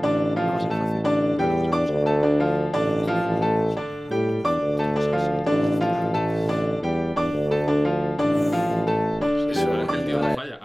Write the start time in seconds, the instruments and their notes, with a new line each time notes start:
0.01 tuba A1, grand piano D3 D4 D5
0.36 grand piano F3 F4 F5
0.53 tuba A1
0.70 grand piano A3 A4 A5
1.04 grand piano D3 D4 D5
1.38 tuba E2, grand piano G3 G4 G5
1.72 grand piano D4 D5 D6
1.89 tuba D2
2.06 grand piano A3 A4 A5
2.23 grand piano D3 D4 D5
2.40 grand piano F3 F4 F5
2.73 tuba A1, grand piano D3 D4 D5
3.07 grand piano F3 F4 F5
3.24 tuba A1
3.42 grand piano A3 A4 A5
3.76 grand piano D3 D4 D5
4.10 tuba A2, grand piano G3 G4 G5
4.44 tuba E2, grand piano D4 D5 D6
4.61 tuba D2
4.79 grand piano A3 A4 A5
4.96 grand piano D3 D4 D5
5.12 grand piano F3 F4 F5
5.46 tuba A1, grand piano D3 D4 D5
5.81 grand piano F3 F4 F5
5.97 tuba A1
6.14 grand piano A3 A4 A5
6.48 grand piano D3 D4 D5
6.82 tuba E2, grand piano G3 G4 G5
7.16 tuba E2, grand piano D4 D5 D6
7.33 tuba D2
7.51 grand piano A3 A4 A5
7.67 grand piano D3 D4 D5
7.85 grand piano F3 F4 F5
8.18 tuba A1, grand piano D3 D4 D5
8.52 grand piano F3 F4 F5
8.69 tuba A1
8.87 grand piano A3 A4 A5
9.21 grand piano D3 D4 D5
9.54 tuba E2, grand piano G3 G4 G5
9.88 tuba E2, grand piano D4 D5 D6
10.05 tuba D2
10.22 grand piano A3 A4 A5